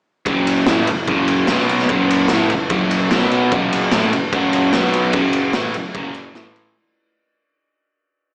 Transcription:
0.26 0.65 F#1 loud
0.26 0.67 F#2 loud
0.26 0.67 C#3 loud
0.26 0.68 F#3 loud
0.26 kick loud
0.26 ride loud
0.47 ride medium
0.66 0.86 A1 loud
0.66 0.88 A2 medium
0.66 0.88 E3 loud
0.66 0.89 A3 loud
0.66 snare loud
0.66 ride loud
0.87 1.07 F#1 medium
0.87 1.05 F#2 medium
0.87 1.05 C#3 medium
0.87 ride medium
1.07 1.46 F#1 loud
1.07 1.49 F#2 medium
1.07 1.49 C#3 loud
1.07 1.49 F#3 loud
1.07 kick loud
1.07 ride loud
1.28 ride medium
1.47 1.87 B1 loud
1.47 1.90 B2 medium
1.47 1.90 F#3 medium
1.47 snare loud
1.47 ride loud
1.51 1.91 B3 loud
1.59 snare soft
1.69 ride medium
1.79 snare soft
1.89 2.28 F#1 loud
1.89 2.30 F#2 loud
1.89 2.31 C#3 medium
1.89 2.31 F#3 loud
1.89 kick loud
1.89 ride medium
2.10 ride medium
2.28 2.50 A1 loud
2.28 2.50 A2 medium
2.28 snare loud
2.28 ride loud
2.33 2.52 E3 medium
2.33 2.52 A3 loud
2.50 2.70 F#1 medium
2.50 2.67 F#2 medium
2.50 2.67 C#3 medium
2.50 ride medium
2.70 3.09 F#1 loud
2.70 3.11 F#2 loud
2.70 3.10 C#3 loud
2.70 3.10 F#3 loud
2.70 kick loud
2.70 ride loud
2.91 ride medium
3.10 3.50 B1 medium
3.10 3.51 B2 medium
3.10 3.52 F#3 loud
3.10 3.52 B3 loud
3.10 snare medium
3.10 ride medium
3.21 snare soft
3.31 ride medium
3.51 3.90 F#1 loud
3.51 3.92 F#2 medium
3.51 3.91 C#3 medium
3.51 3.91 F#3 loud
3.51 kick loud
3.51 ride loud
3.72 ride medium
3.91 4.11 A1 loud
3.91 4.12 A2 medium
3.91 4.12 E3 loud
3.91 4.13 A3 loud
3.91 snare loud
3.91 ride loud
4.12 4.31 F#1 medium
4.12 4.30 F#2 medium
4.12 4.30 C#3 medium
4.12 ride medium
4.32 4.71 F#1 loud
4.32 4.73 F#2 loud
4.32 4.73 C#3 loud
4.32 4.73 F#3 loud
4.32 kick loud
4.32 ride loud
4.53 ride medium
4.73 5.11 B1 loud
4.73 5.13 B2 medium
4.73 5.14 F#3 medium
4.73 5.14 B3 loud
4.73 snare loud
4.73 ride loud
4.93 ride medium
5.13 5.51 F#1 loud
5.13 5.53 F#2 medium
5.13 5.54 C#3 loud
5.13 5.54 F#3 medium
5.13 kick loud
5.13 ride loud
5.33 ride medium
5.53 5.74 A1 loud
5.53 5.74 A2 medium
5.53 5.74 E3 loud
5.53 5.74 A3 medium
5.53 snare loud
5.53 ride loud
5.74 5.93 F#1 medium
5.74 5.91 F#2 medium
5.74 5.91 C#3 medium
5.74 ride medium
5.95 6.32 F#1 medium
5.95 6.35 F#2 medium
5.95 6.33 C#3 medium
5.95 6.35 F#3 loud
5.95 kick loud
5.95 ride medium
6.14 ride medium
6.34 6.71 A1 medium
6.34 6.73 A2 loud
6.34 6.74 E3 medium
6.34 6.75 A3 loud
6.34 snare loud
6.34 ride medium
6.56 ride medium

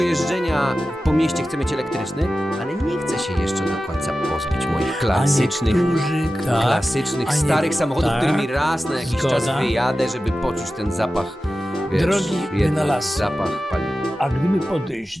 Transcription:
0.00 0.28 F2 loud
0.00 0.33 C5 loud
0.18 0.32 A3 medium
0.18 0.31 C4 medium
0.18 0.31 F4 medium
0.18 snare medium
0.32 0.49 B4 medium
0.47 0.86 C2 loud
0.47 0.92 C5 medium
0.47 kick medium
0.76 0.89 A3 medium
0.76 0.89 C4 medium
0.76 0.89 F4 medium
0.76 snare medium
0.90 1.04 A4 medium
1.03 1.43 F2 loud
1.03 1.49 F4 medium
1.03 kick medium
1.32 1.46 A3 medium
1.32 1.46 C4 medium
1.32 1.46 F4 medium
1.32 snare medium
1.47 1.64 G4 medium
1.63 1.76 C2 medium
1.63 2.06 A4 medium
1.63 kick medium
1.78 1.91 B1 medium
1.91 2.05 A1 medium
1.91 2.05 A3 medium
1.91 2.05 C4 medium
1.91 2.05 F4 medium
1.91 snare medium
2.06 2.20 G1 medium
2.21 2.60 G2 loud
2.21 2.66 G4 loud
2.21 kick medium
2.36 snare soft
2.49 2.63 B3 medium
2.49 2.63 D4 medium
2.49 2.63 G4 medium
2.49 snare medium
2.64 2.77 B4 medium
2.78 3.17 D2 medium
2.78 3.36 B4 medium
2.78 kick medium
3.08 3.21 B3 medium
3.08 3.21 D4 medium
3.08 3.21 G4 medium
3.08 snare medium
3.35 3.74 G2 loud
3.35 3.86 G4 loud
3.35 kick medium
3.64 3.78 B3 medium
3.64 3.78 D4 medium
3.64 3.78 G4 medium
3.64 snare medium
3.88 4.49 D5 loud
3.88 3.93 E5 medium
3.94 4.31 D2 medium
3.94 kick medium
4.21 4.34 B3 medium
4.21 4.34 D4 medium
4.21 4.34 G4 medium
4.21 snare medium
4.50 4.88 C2 loud
4.50 4.93 G4 loud
4.50 kick medium
4.77 4.91 C4 medium
4.77 4.91 E4 medium
4.77 4.91 G4 medium
4.77 snare medium
4.92 5.09 B4 medium
5.07 5.46 G2 medium
5.07 5.65 A4 medium
5.07 kick medium
5.34 5.48 C4 medium
5.34 5.49 E4 medium
5.34 5.49 G4 medium
5.34 snare medium
5.64 6.03 C2 loud
5.64 6.52 G4 medium
5.64 kick medium
5.94 6.07 C4 medium
5.94 6.07 E4 soft
5.94 6.07 G4 medium
5.94 snare medium
6.24 6.62 G2 medium
6.24 kick medium
6.24 snare soft
6.39 snare soft
6.51 6.65 C4 medium
6.51 6.65 E4 medium
6.51 6.65 G4 medium
6.51 snare medium
6.70 snare medium
6.83 7.21 C2 medium
6.83 7.29 G4 medium
6.83 kick medium
7.11 7.24 C4 medium
7.11 7.24 E4 medium
7.11 7.24 G4 medium
7.11 snare medium
7.28 7.44 B4 medium
7.41 7.78 G2 medium
7.41 7.70 A4 medium
7.41 kick medium
7.68 7.82 C4 medium
7.68 7.82 E4 soft
7.68 7.81 G4 medium
7.68 8.81 G4 medium
7.68 snare medium
7.99 8.36 C2 medium
7.99 kick medium
8.26 8.39 C4 medium
8.26 8.39 E4 medium
8.26 8.39 G4 medium
8.26 snare medium
8.56 8.93 E2 medium
8.56 kick soft
8.83 8.96 C4 medium
8.83 8.96 E4 medium
8.83 8.96 G4 medium
8.83 snare medium
9.13 9.50 F2 medium
9.13 9.55 C5 loud
9.13 kick medium
9.40 9.53 C4 medium
9.40 9.53 F4 medium
9.40 9.53 A4 medium
9.40 snare medium
9.54 9.71 B4 medium
9.69 10.08 C2 loud
9.69 10.14 C5 medium
9.69 kick medium
9.98 10.11 C4 medium
9.98 10.11 F4 medium
9.98 10.11 A4 medium
9.98 snare medium
10.13 10.27 A4 medium
10.27 10.66 F2 loud
10.27 10.72 F4 medium
10.27 kick medium
10.55 10.69 C4 medium
10.55 10.69 F4 medium
10.55 10.69 A4 medium
10.55 snare medium
10.70 10.87 G4 medium
10.86 11.24 F2 loud
10.86 11.30 A4 medium
10.86 kick medium
11.14 11.27 C4 medium
11.14 11.28 F4 soft
11.14 11.28 A4 medium
11.14 snare medium
11.44 11.82 G2 medium
11.44 11.90 G4 medium
11.44 kick medium
11.59 snare soft
11.72 11.85 B3 medium
11.72 11.86 D4 soft
11.72 11.85 G4 medium
11.72 snare medium
11.88 12.01 B4 medium
12.02 12.39 D2 medium
12.02 12.32 B4 medium
12.02 kick medium
12.30 12.44 B3 medium
12.30 12.44 D4 medium
12.30 12.44 G4 medium
12.30 12.60 A4 medium
12.30 snare medium
12.58 12.97 G2 medium
12.58 13.19 G4 medium
12.58 kick medium
12.86 13.00 B3 medium
12.86 13.00 D4 medium
12.86 13.00 G4 medium
12.86 snare medium
13.17 13.54 D2 medium
13.17 13.73 D5 medium
13.17 kick medium
13.43 13.57 B3 medium
13.43 13.57 D4 soft
13.43 13.57 G4 medium
13.43 snare medium
13.71 14.11 C2 medium
13.71 14.11 G4 loud
13.71 kick medium
14.00 14.14 C4 medium
14.00 14.14 E4 medium
14.00 14.14 G4 medium
14.00 snare medium
14.11 14.31 B4 medium
14.11 14.17 C5 medium
14.29 14.68 G2 medium
14.29 14.57 A4 medium
14.29 kick medium
14.58 14.72 C4 medium
14.58 14.72 E4 soft
14.58 14.72 G4 medium
14.58 14.88 A4 medium
14.58 snare medium

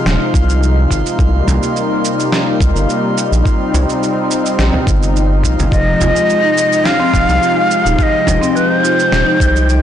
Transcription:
0.00 5.68 C3 medium
0.00 1.15 F3 medium
0.00 1.15 G#3 medium
0.00 9.82 D#4 medium
0.00 5.74 F4 medium
0.00 5.73 F5 medium
0.06 0.18 D#1 medium
0.06 snare medium
0.06 cabasa soft
0.34 0.87 C2 medium
0.34 kick loud
0.34 cabasa medium
0.50 cabasa soft
0.63 cabasa soft
0.91 1.03 G#1 medium
0.91 kick medium
0.91 cabasa medium
1.06 cabasa soft
1.19 1.42 C2 medium
1.19 5.68 G3 medium
1.19 3.43 A#3 medium
1.19 kick loud
1.19 cabasa soft
1.47 1.59 C2 medium
1.47 frame drum medium
1.47 cabasa medium
1.63 cabasa soft
1.76 cabasa soft
2.05 cabasa medium
2.20 cabasa soft
2.32 snare medium
2.32 cabasa soft
2.61 2.73 C2 medium
2.61 kick loud
2.61 cabasa medium
2.75 2.86 G1 loud
2.75 cabasa soft
2.90 cabasa soft
3.18 cabasa medium
3.32 3.43 A#1 medium
3.32 cabasa soft
3.45 5.70 C4 medium
3.45 kick loud
3.45 cabasa soft
3.74 3.86 C2 medium
3.74 frame drum medium
3.74 cabasa medium
3.89 cabasa soft
4.03 cabasa soft
4.31 cabasa medium
4.46 cabasa soft
4.59 4.71 A#1 medium
4.59 snare medium
4.59 cabasa soft
4.74 frame drum medium
4.87 5.45 G1 medium
4.87 kick loud
4.87 cabasa medium
5.03 cabasa soft
5.16 cabasa soft
5.44 5.56 A#1 medium
5.44 kick medium
5.44 cabasa medium
5.59 5.70 G1 medium
5.59 frame drum medium
5.59 cabasa soft
5.71 5.95 F1 loud
5.71 9.82 C3 medium
5.71 5.80 F3 medium
5.71 9.82 F3 medium
5.71 9.82 G#3 medium
5.71 9.82 G4 medium
5.71 6.87 D#5 loud
5.71 9.82 G5 medium
5.71 kick loud
5.71 cabasa soft
6.00 6.12 F1 medium
6.00 6.14 F4 medium
6.00 frame drum medium
6.00 cabasa medium
6.15 6.28 G#3 medium
6.15 cabasa soft
6.30 cabasa soft
6.43 6.56 D#4 medium
6.58 cabasa medium
6.72 cabasa soft
6.85 7.99 F5 loud
6.85 snare medium
6.85 cabasa soft
7.00 7.08 C4 loud
7.13 7.26 F1 medium
7.13 7.22 F3 medium
7.13 kick loud
7.13 cabasa medium
7.29 7.39 C2 loud
7.29 cabasa soft
7.42 7.56 F4 medium
7.42 cabasa soft
7.56 7.69 G#3 medium
7.71 cabasa medium
7.85 7.96 D#1 medium
7.85 7.98 D#4 medium
7.85 cabasa soft
7.99 8.04 F5 medium
7.99 kick loud
7.99 cabasa soft
8.03 8.57 D#5 loud
8.27 8.39 F1 medium
8.27 frame drum medium
8.27 cabasa medium
8.41 8.49 C4 loud
8.41 cabasa soft
8.55 8.64 F3 medium
8.55 8.71 B4 medium
8.55 cabasa soft
8.71 9.82 C5 medium
8.83 8.97 F4 medium
8.83 cabasa medium
8.98 9.11 G#3 medium
8.98 cabasa soft
9.12 9.24 D#1 medium
9.12 snare medium
9.12 cabasa soft
9.26 9.39 D#4 medium
9.40 9.82 C2 medium
9.40 kick loud
9.40 cabasa medium
9.56 cabasa soft
9.69 cabasa soft

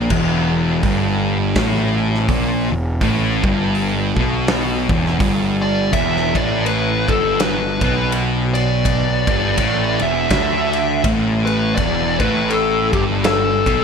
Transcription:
0.10 0.79 E1 medium
0.10 0.83 E2 loud
0.10 kick loud
0.10 crash medium
0.83 1.52 G1 loud
0.83 1.56 G2 loud
0.83 kick medium
0.83 open hi-hat soft
1.55 2.25 A1 medium
1.55 2.28 A2 loud
1.55 kick loud
1.55 snare loud
1.55 open hi-hat medium
2.14 snare soft
2.28 2.68 A#1 medium
2.28 2.70 A#2 loud
2.28 kick loud
2.28 open hi-hat medium
2.70 2.99 E1 medium
2.70 2.96 E2 medium
3.01 3.41 A1 loud
3.01 3.43 A2 loud
3.01 kick loud
3.01 open hi-hat medium
3.43 4.12 G1 loud
3.43 4.16 G2 loud
3.43 kick loud
3.75 open hi-hat medium
4.17 4.86 B1 medium
4.17 4.89 B2 loud
4.17 kick medium
4.48 snare loud
4.48 open hi-hat medium
4.89 5.18 E1 medium
4.89 5.19 E2 medium
4.89 kick loud
5.06 snare soft
5.20 5.89 G1 medium
5.20 5.92 G2 loud
5.20 kick loud
5.20 open hi-hat medium
5.62 5.91 D5 medium
5.93 6.32 E1 medium
5.93 6.34 E2 loud
5.93 6.32 E5 loud
5.93 kick medium
5.93 ride medium
6.16 snare soft
6.35 7.04 A1 medium
6.35 7.07 A2 loud
6.35 6.66 D5 loud
6.35 kick medium
6.35 ride medium
6.66 7.10 B4 medium
6.66 ride medium
7.08 7.78 G1 medium
7.08 7.80 G2 loud
7.08 7.37 A4 medium
7.08 kick loud
7.08 ride medium
7.40 8.09 B4 medium
7.40 snare loud
7.40 ride medium
7.81 9.23 B1 medium
7.81 9.26 B2 medium
7.81 kick loud
7.81 ride medium
8.12 ride medium
8.54 10.05 D5 medium
8.54 ride medium
8.85 kick medium
8.85 ride medium
9.27 9.56 G1 medium
9.27 9.57 G2 loud
9.27 kick loud
9.27 ride medium
9.58 9.97 A1 loud
9.58 9.99 A2 loud
9.58 kick medium
9.58 ride medium
9.99 10.29 E1 medium
9.99 10.31 E2 loud
9.99 11.01 E5 loud
9.99 ride medium
10.30 11.00 D2 medium
10.30 11.03 D3 loud
10.30 kick loud
10.30 snare loud
10.30 ride medium
10.73 ride medium
11.04 11.73 A1 medium
11.04 11.76 A2 loud
11.04 kick loud
11.04 ride loud
11.45 11.75 B4 medium
11.45 ride medium
11.75 12.17 E1 medium
11.75 12.18 E2 loud
11.75 12.19 D5 loud
11.75 kick medium
11.75 ride medium
12.19 12.89 A1 medium
12.19 12.91 A2 loud
12.19 12.51 B4 loud
12.19 kick loud
12.19 ride medium
12.49 12.89 A4 medium
12.49 ride medium
12.92 13.62 G1 medium
12.92 13.64 G2 loud
12.92 13.01 G4 medium
12.92 kick loud
12.92 ride medium
13.24 13.84 A4 medium
13.24 snare loud
13.24 ride medium
13.66 13.84 B1 medium
13.66 13.84 B2 medium
13.66 kick loud
13.66 ride medium

